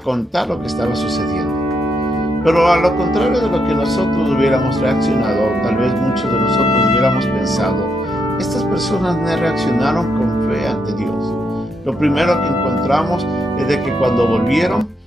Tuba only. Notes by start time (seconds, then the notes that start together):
0.52 D2
3.36 D2
5.24 C#2
6.23 C2
8.06 B1
9.02 A1
10.99 A1
11.94 G1
13.85 G1